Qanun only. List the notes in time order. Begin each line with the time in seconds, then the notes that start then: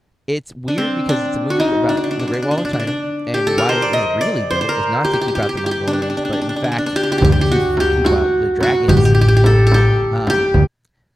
0.68 D4
0.78 C4
1.09 D4
1.50 F#4
1.60 D#4
1.89 D4
1.97 D4
2.04 D4
2.11 D4
2.19 D4
2.28 D4
2.34 D4
2.43 D4
2.51 D4
2.58 D4
2.65 D4
2.73 D4
2.80 D4
2.87 D4
3.34 G4
3.47 A4
3.58 A#4
3.69 C5
3.82 D5
3.93 D#5
4.21 D5
4.51 C5
4.61 C5
4.69 A#4
5.05 G4
5.13 G4
5.21 G4
5.28 G4
5.35 G4
5.42 G4
5.49 G4
5.57 G4
5.66 G4
5.71 G4
5.88 D4
5.93 D4
6.02 D4
6.10 D4
6.17 D4
6.25 D4
6.33 D4
6.42 D4
6.49 D4
6.56 D4
6.64 D4
6.72 D4
6.78 D4
6.86 D4
6.96 G4
7.03 G4
7.12 G4
7.18 G4
7.24 G4
7.32 G4
7.41 G4
7.52 F#4
7.80 G4
8.06 F#4
8.63 F#4
8.89 G4
8.97 G4
9.05 G4
9.15 G4
9.21 G4
9.28 G4
9.37 G4
9.46 A4
9.67 A4
9.74 G4
10.30 G4